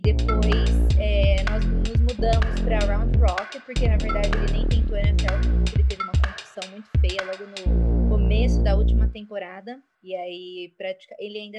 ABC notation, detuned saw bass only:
X:1
M:4/4
L:1/16
Q:"Swing 16ths" 1/4=126
K:Ebdor
V:1 name="Detuned saw bass" clef=bass
B,,,2 B,,,8 F,,,4 F,,, z | z2 F,,,8 C,, z4 F,,, | E,,,2 E,,,8 B,,,4 B,,, z | z16 |
B,,,12 z4 | z16 |]